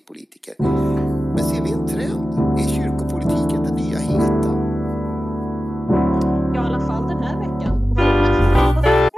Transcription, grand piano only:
0.59 2.35 D2 soft
0.59 2.36 D3 soft
0.59 2.36 G3 soft
0.59 2.36 C4 soft
0.64 1.35 E4 soft
1.34 2.37 E3 soft
1.34 2.38 A3 soft
1.34 2.38 D4 soft
1.34 2.36 E4 soft
2.37 4.06 D2 soft
2.37 4.09 D3 soft
2.37 4.11 G3 soft
2.37 4.14 C4 soft
2.37 3.26 E4 soft
3.24 4.13 E3 soft
3.24 4.13 A3 soft
3.24 4.14 D4 soft
3.24 4.15 E4 soft
4.08 5.87 D2 soft
4.08 5.88 D3 soft
4.12 5.89 G3 soft
4.12 5.91 A3 soft
4.17 5.92 B3 soft
4.17 5.91 E4 soft
5.88 7.65 D2 soft
5.88 7.66 D3 soft
5.88 7.66 F#3 soft
5.88 7.67 C4 soft
5.93 7.68 E4 soft

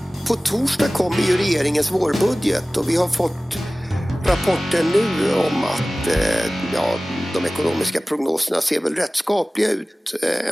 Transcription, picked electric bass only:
0.12 0.40 F#1 medium
0.45 0.73 F#1 medium
0.79 1.07 F#1 medium
1.11 1.40 E1 medium
1.44 1.73 E1 medium
1.80 2.09 G#1 medium
2.12 2.42 E1 medium
2.47 2.77 E1 medium
2.82 3.13 E1 medium
3.17 3.48 E1 medium
3.54 3.86 E1 medium
3.92 4.23 F1 medium
4.28 7.79 F#1 medium

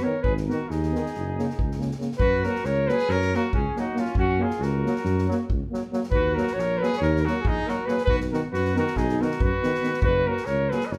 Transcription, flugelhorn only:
0.03 0.22 C#5 loud
0.22 0.34 B4 loud
0.46 0.72 A#4 medium
0.70 2.01 G#4 medium
2.18 2.45 B4 loud
2.44 2.67 A#4 loud
2.65 2.90 C#5 loud
2.89 3.14 B4 loud
3.12 3.38 C#5 loud
3.36 3.54 A#4 medium
3.54 3.80 G#4 medium
3.79 4.02 F#4 medium
4.00 4.18 F4 medium
4.18 4.44 F#4 loud
4.43 4.65 G#4 loud
4.63 5.51 A#4 loud
6.11 6.36 B4 loud
6.35 6.55 A#4 loud
6.53 6.79 C#5 loud
6.78 6.96 B4 loud
6.97 7.23 C#5 loud
7.21 7.43 A#4 medium
7.41 7.68 G#4 loud
7.66 7.87 A#4 loud
7.85 8.04 B4 loud
8.05 8.16 B4 loud
8.32 8.40 A#4 medium
8.51 8.74 B4 medium
8.76 8.98 A#4 loud
8.96 9.23 G#4 loud
9.21 9.43 A#4 medium
9.41 10.02 B4 loud
10.05 10.28 B4 loud
10.27 10.47 A#4 loud
10.46 10.71 C#5 loud
10.69 10.88 B4 loud
10.86 10.93 D#5 medium
10.92 10.98 C#5 medium

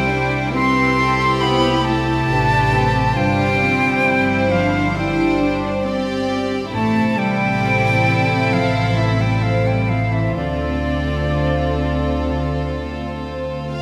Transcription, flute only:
0.00 0.49 G5 loud
0.55 1.42 C6 loud
1.41 1.86 B5 medium
1.85 3.19 A5 loud
3.17 4.53 G5 loud
4.51 4.96 F5 medium
4.98 5.84 G5 medium
6.73 7.20 A5 medium
7.18 8.55 G5 loud
8.53 8.99 F5 medium
8.97 9.23 E5 medium
9.21 9.44 G5 medium
9.42 9.69 F5 medium
9.67 9.91 G5 medium
9.89 10.14 F5 medium
10.12 10.36 E5 medium
10.36 13.19 D5 medium

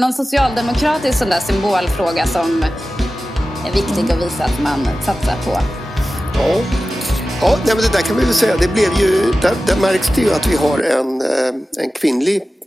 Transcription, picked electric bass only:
3.37 3.65 D#2 medium
3.74 4.02 D#2 medium
4.10 4.39 D#2 medium
4.47 4.76 A1 medium
4.85 5.14 G#1 medium
5.23 5.60 B1 medium
5.60 5.74 F#1 medium
5.97 6.14 C#2 medium
6.17 6.33 B1 medium
6.35 6.63 B1 medium
6.72 7.00 F#2 medium
7.10 7.38 B1 medium
7.47 7.75 B1 medium
7.85 8.13 E2 medium
8.22 8.50 E3 medium
8.59 8.73 E2 medium
8.78 8.92 E2 medium
8.95 9.24 E2 medium
9.33 9.61 D#2 medium
9.71 9.99 F#2 medium
10.08 10.36 D#2 medium
10.45 10.73 D#2 medium

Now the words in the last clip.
Någon socialdemokratisk sån där symbolfråga som är viktig mm. att visa att man satsar på. Ja, ja nej, men det där kan vi väl säga. Det blev ju, där, där märks det ju att vi har en, eh, en kvinnlig